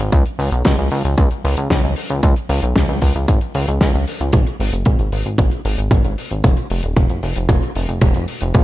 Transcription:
0.00 0.11 G#1 medium
0.12 0.24 C#2 loud
0.12 kick loud
0.12 closed hi-hat medium
0.26 closed hi-hat medium
0.39 0.50 C#2 medium
0.39 open hi-hat loud
0.52 0.63 B1 medium
0.52 closed hi-hat medium
0.65 0.76 C#2 loud
0.65 kick loud
0.65 snare loud
0.65 closed hi-hat medium
0.78 0.90 C#2 medium
0.78 closed hi-hat soft
0.91 1.03 C#2 medium
0.91 open hi-hat loud
1.05 1.16 C#2 medium
1.05 closed hi-hat medium
1.18 1.29 C#2 loud
1.18 kick loud
1.18 closed hi-hat medium
1.31 closed hi-hat medium
1.44 1.56 C#2 medium
1.44 open hi-hat loud
1.57 1.69 C#2 medium
1.57 closed hi-hat medium
1.70 1.82 C#2 loud
1.70 kick loud
1.70 snare loud
1.70 closed hi-hat medium
1.83 1.95 C#2 medium
1.83 closed hi-hat medium
1.96 open hi-hat loud
2.10 2.21 C#2 medium
2.10 closed hi-hat medium
2.23 2.34 C#2 loud
2.23 kick loud
2.23 closed hi-hat medium
2.36 closed hi-hat medium
2.49 2.61 C#2 medium
2.49 open hi-hat loud
2.62 2.74 B1 medium
2.62 closed hi-hat medium
2.76 2.87 C#2 loud
2.76 kick loud
2.76 snare loud
2.76 closed hi-hat medium
2.89 3.00 C#2 medium
2.89 closed hi-hat soft
3.02 3.13 C#2 medium
3.02 kick medium
3.02 open hi-hat loud
3.15 3.27 C#2 medium
3.15 closed hi-hat medium
3.28 3.40 G#1 loud
3.28 kick loud
3.28 closed hi-hat medium
3.41 closed hi-hat medium
3.55 3.66 C#2 medium
3.55 open hi-hat loud
3.68 3.79 C#2 medium
3.68 closed hi-hat medium
3.81 3.92 C#2 loud
3.81 kick loud
3.81 snare loud
3.81 closed hi-hat medium
3.94 4.05 C#2 medium
3.94 closed hi-hat medium
4.08 open hi-hat loud
4.20 4.32 C#2 medium
4.20 closed hi-hat medium
4.33 4.45 G#1 loud
4.33 kick loud
4.33 closed hi-hat medium
4.33 mid tom soft
4.47 closed hi-hat medium
4.60 4.71 G#1 medium
4.60 open hi-hat loud
4.73 4.84 F#1 medium
4.73 closed hi-hat medium
4.85 4.98 G#1 loud
4.85 kick loud
4.85 closed hi-hat medium
4.85 mid tom soft
4.99 5.11 G#1 medium
4.99 closed hi-hat soft
5.12 5.24 G#1 medium
5.12 open hi-hat loud
5.26 5.37 G#1 medium
5.26 closed hi-hat medium
5.38 5.50 G#1 loud
5.38 kick loud
5.38 closed hi-hat medium
5.38 mid tom medium
5.51 closed hi-hat medium
5.65 5.76 G#1 medium
5.65 open hi-hat loud
5.78 5.90 G#1 medium
5.78 closed hi-hat medium
5.91 6.03 G#1 loud
5.91 kick loud
5.91 closed hi-hat medium
5.91 mid tom medium
6.04 6.16 G#1 medium
6.04 closed hi-hat medium
6.18 open hi-hat loud
6.31 6.42 G#1 medium
6.31 closed hi-hat medium
6.44 6.55 F1 loud
6.44 kick loud
6.44 closed hi-hat medium
6.44 mid tom medium
6.57 closed hi-hat medium
6.70 6.82 F1 medium
6.70 open hi-hat loud
6.83 6.95 D#1 medium
6.83 closed hi-hat medium
6.96 7.08 F1 loud
6.96 kick loud
6.96 closed hi-hat medium
6.96 mid tom medium
7.10 7.21 F1 medium
7.10 closed hi-hat soft
7.23 7.34 F1 medium
7.23 open hi-hat loud
7.36 7.48 F1 medium
7.36 closed hi-hat medium
7.49 7.61 F1 loud
7.49 kick loud
7.49 closed hi-hat medium
7.49 mid tom medium
7.63 closed hi-hat medium
7.75 7.87 F1 loud
7.75 open hi-hat loud
7.89 8.00 F1 medium
7.89 closed hi-hat medium
8.01 8.13 F1 loud
8.01 kick loud
8.01 closed hi-hat medium
8.01 mid tom medium
8.14 8.26 F1 medium
8.14 closed hi-hat medium
8.28 open hi-hat loud
8.41 8.53 F1 medium
8.41 closed hi-hat medium
8.54 8.63 A#1 loud
8.54 kick loud
8.54 closed hi-hat medium
8.54 mid tom medium

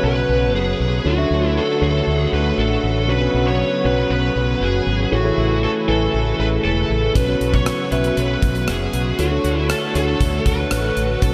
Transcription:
0.00 0.22 B1 medium
0.00 1.03 C#3 medium
0.00 1.03 F#3 medium
0.00 1.03 B3 medium
0.00 1.07 C#4 medium
0.00 1.03 F#4 medium
0.00 1.05 F#4 medium
0.00 1.07 B4 medium
0.00 1.06 C#5 medium
0.05 0.52 B4 medium
0.29 0.55 B1 medium
0.55 0.73 F#1 medium
0.55 1.07 G#4 medium
0.80 0.98 B1 medium
1.04 1.24 D2 medium
1.04 3.07 D3 medium
1.04 3.07 A3 medium
1.04 1.13 D4 medium
1.04 1.14 F#4 medium
1.04 5.08 F#4 medium
1.04 1.58 F#4 medium
1.04 1.14 A4 medium
1.04 3.07 C#5 medium
1.04 1.14 C#5 medium
1.17 1.60 D4 medium
1.17 1.60 F#4 medium
1.17 1.60 A4 medium
1.17 1.61 E5 medium
1.31 1.58 D2 medium
1.57 1.82 A4 medium
1.81 2.00 D2 medium
1.81 2.49 D4 medium
1.81 2.49 F#4 medium
1.81 2.50 A4 medium
1.81 2.17 A4 medium
1.81 2.50 C#5 medium
2.07 2.25 D2 medium
2.17 2.30 G#4 medium
2.33 2.51 D2 medium
2.33 2.59 B4 medium
2.58 2.76 A1 medium
2.58 3.10 A4 medium
2.83 3.09 A1 medium
3.08 3.27 B1 medium
3.08 9.15 C#3 medium
3.08 5.10 F#3 medium
3.08 5.10 B3 medium
3.08 3.17 C#4 medium
3.08 3.17 F#4 medium
3.08 3.17 B4 medium
3.08 3.47 B4 medium
3.08 3.17 C#5 medium
3.21 3.64 C#4 medium
3.21 3.64 F#4 medium
3.21 3.64 B4 medium
3.21 3.64 C#5 medium
3.34 3.62 B1 medium
3.48 3.86 C#5 medium
3.84 4.03 B1 medium
3.84 4.53 C#4 medium
3.84 4.53 F#4 medium
3.84 4.53 B4 medium
3.84 4.10 B4 medium
3.84 4.53 C#5 medium
4.10 4.29 B1 medium
4.10 4.63 B4 medium
4.36 4.54 B1 medium
4.61 4.79 F#1 medium
4.61 5.09 G#4 medium
4.87 5.05 G#1 medium
5.11 5.30 A1 medium
5.11 7.13 E3 medium
5.11 7.13 A3 medium
5.11 5.20 E4 medium
5.11 7.13 E4 medium
5.11 5.63 F#4 medium
5.11 5.20 G#4 medium
5.11 5.21 A4 medium
5.11 5.21 C#5 medium
5.24 5.67 E4 medium
5.24 5.67 G#4 medium
5.24 5.67 A4 medium
5.24 5.68 C#5 medium
5.38 5.65 A1 medium
5.64 5.71 A4 medium
5.88 6.07 A1 medium
5.88 6.56 E4 medium
5.88 6.57 A4 medium
5.88 6.36 A4 medium
5.88 6.57 B4 medium
5.88 6.56 G#5 medium
6.14 6.32 A1 medium
6.39 6.58 A1 medium
6.39 6.47 B4 medium
6.65 6.83 E1 medium
6.65 7.12 A4 medium
6.90 7.08 A1 medium
7.15 7.34 B1 medium
7.15 9.17 F#3 medium
7.15 9.17 B3 medium
7.15 7.24 C#4 medium
7.15 7.24 F#4 medium
7.15 11.33 F#4 medium
7.15 7.24 B4 medium
7.15 7.54 B4 medium
7.15 7.24 C#5 medium
7.15 kick loud
7.15 closed hi-hat medium
7.28 7.71 C#4 medium
7.28 7.71 F#4 medium
7.28 7.71 B4 medium
7.28 7.71 C#5 medium
7.41 7.68 B1 medium
7.41 closed hi-hat medium
7.54 7.92 C#5 medium
7.54 kick medium
7.66 cross-stick loud
7.66 closed hi-hat medium
7.91 8.10 B1 medium
7.91 8.60 C#4 medium
7.91 8.60 F#4 medium
7.91 8.60 B4 medium
7.91 8.17 B4 medium
7.91 8.60 E5 medium
7.91 closed hi-hat medium
8.04 closed hi-hat soft
8.17 8.35 B1 medium
8.17 8.70 B4 medium
8.17 closed hi-hat medium
8.42 8.69 B1 medium
8.42 kick medium
8.42 closed hi-hat medium
8.55 closed hi-hat soft
8.68 8.86 F#1 medium
8.68 9.19 G#4 medium
8.68 cross-stick loud
8.68 closed hi-hat medium
8.93 9.12 B1 medium
8.93 closed hi-hat medium
9.18 9.37 D2 medium
9.18 11.20 D3 medium
9.18 11.20 A3 medium
9.18 9.27 D4 medium
9.18 9.27 F#4 medium
9.18 9.67 F#4 medium
9.18 9.28 A4 medium
9.18 11.20 C#5 medium
9.18 9.28 C#5 medium
9.18 closed hi-hat medium
9.31 9.74 D4 medium
9.31 9.74 F#4 medium
9.31 9.74 A4 medium
9.31 9.74 C#5 medium
9.44 9.72 D2 medium
9.44 closed hi-hat medium
9.70 9.94 A4 medium
9.70 cross-stick loud
9.70 closed hi-hat medium
9.95 10.13 D2 medium
9.95 10.63 D4 medium
9.95 10.63 F#4 medium
9.95 10.63 A4 medium
9.95 10.43 A4 medium
9.95 10.63 C#5 medium
9.95 closed hi-hat medium
10.21 10.39 D2 medium
10.21 kick medium
10.21 closed hi-hat medium
10.46 10.64 D2 medium
10.46 11.23 B4 medium
10.46 kick medium
10.46 closed hi-hat medium
10.71 10.90 A1 medium
10.71 cross-stick medium
10.71 closed hi-hat medium
10.97 11.15 A1 medium
10.97 closed hi-hat medium
11.22 11.33 B1 medium
11.22 11.33 C#3 medium
11.22 11.33 F#3 medium
11.22 11.33 B3 medium
11.22 11.30 C#4 medium
11.22 11.31 F#4 medium
11.22 11.33 A4 medium
11.22 11.31 B4 medium
11.22 11.31 C#5 medium
11.22 kick loud
11.22 closed hi-hat medium

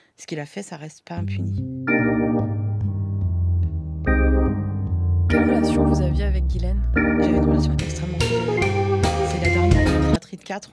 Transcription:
1.17 1.58 G2 medium
1.58 1.99 C3 medium
1.87 2.40 A#3 medium
1.87 2.40 D4 medium
1.87 2.40 D#4 soft
1.87 2.40 G4 medium
1.99 2.40 A#2 medium
2.39 2.81 G#2 medium
2.81 3.22 G2 medium
3.21 3.63 F2 medium
3.63 4.05 D#2 medium
4.05 4.46 C2 medium
4.05 4.48 G#3 soft
4.05 4.48 C4 soft
4.05 4.49 D#4 soft
4.05 4.49 G4 medium
4.46 4.87 G2 medium
4.87 5.29 F2 medium
5.30 5.70 D#2 medium
5.30 5.93 A#3 medium
5.30 5.94 D4 medium
5.30 5.94 D#4 medium
5.30 5.94 G4 medium
5.71 6.12 D2 medium
6.12 6.53 C2 medium
6.53 6.94 A#1 medium
6.94 7.35 D#2 medium
6.94 7.59 A#3 medium
6.94 7.60 D4 medium
6.94 7.60 D#4 medium
6.94 7.60 G4 medium
7.35 7.76 D2 medium
7.78 8.19 D#2 medium
7.78 kick soft
7.78 ride medium
8.20 8.60 A#2 medium
8.20 8.49 A#4 medium
8.20 kick soft
8.20 hi-hat pedal medium
8.20 ride medium
8.48 8.56 G#4 loud
8.57 9.01 G2 medium
8.57 8.62 F4 medium
8.57 kick soft
8.62 9.26 G4 loud
8.62 ride medium
9.03 9.43 D#2 medium
9.03 9.28 A#3 medium
9.03 9.28 D#4 medium
9.03 9.28 G4 medium
9.03 kick soft
9.03 hi-hat pedal medium
9.03 ride medium
9.30 ride soft
9.44 9.84 F2 medium
9.44 9.73 F4 loud
9.44 kick soft
9.44 ride medium
9.71 10.14 D#4 medium
9.71 kick medium
9.71 ride medium
9.85 10.16 D2 medium
9.85 10.16 F3 medium
9.85 10.16 C4 medium
9.85 10.16 D#4 medium
9.85 10.16 G#4 medium
9.85 hi-hat pedal medium

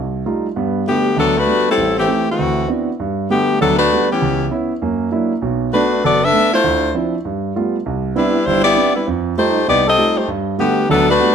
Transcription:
0.00 0.22 C2 medium
0.26 0.45 G3 soft
0.26 0.46 A3 soft
0.26 0.46 D#4 soft
0.26 0.46 F4 soft
0.56 0.82 G2 medium
0.56 0.82 B3 medium
0.87 1.15 D3 medium
0.87 1.06 G3 soft
0.87 1.07 A3 soft
0.87 1.15 A3 medium
0.87 1.07 B3 soft
0.87 1.15 B3 medium
0.87 1.07 F#4 medium
0.87 1.16 G4 medium
1.16 1.43 D2 medium
1.16 1.35 F#3 medium
1.16 1.35 B3 medium
1.16 1.35 D4 medium
1.16 1.35 A4 medium
1.38 1.67 A3 medium
1.38 1.67 D4 medium
1.38 1.67 F#4 medium
1.38 1.67 B4 medium
1.46 1.67 G3 soft
1.46 1.67 A3 soft
1.46 1.67 B3 soft
1.46 1.67 F#4 soft
1.69 1.96 G3 medium
1.69 1.96 C4 medium
1.69 1.96 E4 medium
1.69 1.96 A4 medium
1.77 2.03 A1 medium
1.99 2.26 E3 medium
1.99 2.26 A3 medium
1.99 2.26 C4 medium
1.99 2.26 G4 medium
2.07 2.27 A3 soft
2.07 2.28 C4 soft
2.07 2.28 G4 soft
2.30 2.68 E3 medium
2.30 2.68 A3 medium
2.30 2.68 C4 medium
2.30 2.68 F#4 medium
2.39 2.65 D2 medium
2.68 2.88 B3 soft
2.68 2.88 C4 soft
2.68 2.88 D4 soft
2.68 2.89 E4 soft
2.68 2.89 F#4 medium
3.00 3.25 G2 medium
3.30 3.58 D3 medium
3.30 3.49 G3 soft
3.30 3.58 A3 medium
3.30 3.50 A3 soft
3.30 3.50 B3 soft
3.30 3.58 B3 medium
3.30 3.50 F#4 soft
3.30 3.58 G4 medium
3.61 3.86 D2 medium
3.61 3.86 F#3 medium
3.61 3.78 F#3 medium
3.61 3.78 B3 medium
3.61 3.77 D4 medium
3.61 3.78 A4 medium
3.78 4.06 A3 medium
3.78 4.07 D4 medium
3.78 4.07 F#4 medium
3.78 4.07 B4 medium
3.92 4.11 G3 soft
3.92 4.11 A3 soft
3.92 4.11 B3 soft
3.92 4.11 F#4 medium
4.10 4.49 E3 medium
4.10 4.49 B3 medium
4.10 4.49 C#4 medium
4.10 4.49 G4 medium
4.22 4.47 C#2 medium
4.51 4.71 B3 soft
4.51 4.71 C#4 soft
4.51 4.71 E4 medium
4.82 5.08 F#2 medium
4.82 5.08 A#3 medium
5.11 5.31 F#3 soft
5.11 5.32 A#3 soft
5.11 5.31 D4 soft
5.11 5.32 E4 medium
5.42 5.68 B1 medium
5.42 5.68 B2 medium
5.73 6.01 A3 medium
5.73 5.93 A3 soft
5.73 5.93 B3 soft
5.73 6.01 D4 medium
5.73 5.93 D4 medium
5.73 6.01 F#4 medium
5.73 6.01 B4 medium
6.04 6.30 F#1 medium
6.04 6.21 B3 medium
6.04 6.21 F#4 medium
6.04 6.21 A4 medium
6.04 6.21 D5 loud
6.24 6.53 D4 medium
6.24 6.53 A4 medium
6.24 6.53 B4 medium
6.24 6.53 E5 loud
6.33 6.53 A3 medium
6.33 6.53 B3 soft
6.33 6.53 D4 medium
6.53 6.92 A3 medium
6.53 6.92 E4 medium
6.53 6.92 F4 medium
6.53 6.92 C5 medium
6.64 6.90 D2 medium
6.64 6.90 D3 medium
6.94 7.14 F3 soft
6.94 7.14 C4 soft
6.94 7.14 D4 soft
6.94 7.14 E4 medium
7.25 7.51 G2 medium
7.55 7.75 G3 soft
7.55 7.75 A3 soft
7.55 7.75 B3 soft
7.55 7.75 F4 medium
7.86 8.11 C2 medium
8.15 8.44 G3 medium
8.15 8.35 B3 soft
8.15 8.35 C4 soft
8.15 8.35 D4 soft
8.15 8.45 D4 medium
8.15 8.35 E4 medium
8.15 8.44 E4 medium
8.15 8.44 B4 medium
8.46 8.72 G1 medium
8.46 8.65 G3 medium
8.46 8.65 D4 medium
8.46 8.63 E4 medium
8.46 8.64 C5 medium
8.64 8.92 B3 medium
8.64 8.92 E4 medium
8.64 8.92 G4 medium
8.64 8.92 D5 medium
8.76 8.96 B3 soft
8.76 8.96 C4 soft
8.76 8.96 D4 soft
8.76 8.96 E4 medium
8.95 9.07 G3 medium
8.95 9.07 D4 medium
8.95 9.07 E4 medium
8.95 9.07 B4 medium
9.07 9.33 F2 medium
9.38 9.57 G3 soft
9.38 9.57 A3 soft
9.38 9.65 A3 medium
9.38 9.65 D#4 medium
9.38 9.57 D#4 soft
9.38 9.57 F4 medium
9.38 9.65 G4 medium
9.38 9.65 C5 medium
9.68 9.93 C2 medium
9.68 9.85 B3 medium
9.68 9.85 D#4 medium
9.68 9.85 G4 medium
9.68 9.85 D5 loud
9.87 10.15 C4 medium
9.87 10.15 G4 medium
9.87 10.15 A4 medium
9.87 10.15 D#5 loud
9.98 10.17 G3 soft
9.98 10.17 A3 soft
9.98 10.18 D#4 soft
9.98 10.17 F4 medium
10.16 10.28 A3 medium
10.16 10.28 D#4 medium
10.16 10.28 G4 medium
10.16 10.28 C5 medium
10.28 10.54 G2 medium
10.58 10.87 D3 medium
10.58 10.78 G3 soft
10.58 10.78 A3 soft
10.58 10.87 A3 medium
10.58 10.78 B3 soft
10.58 10.87 B3 medium
10.58 10.78 F#4 medium
10.58 10.87 G4 medium
10.89 11.15 D2 medium
10.89 11.15 F#3 medium
10.89 11.08 F#3 medium
10.89 11.08 B3 medium
10.89 11.08 D4 medium
10.89 11.08 A4 loud
11.10 11.34 A3 medium
11.10 11.34 D4 medium
11.10 11.34 F#4 medium
11.10 11.34 B4 loud
11.20 11.34 G3 soft
11.20 11.34 A3 soft
11.20 11.34 B3 soft
11.20 11.34 F#4 medium

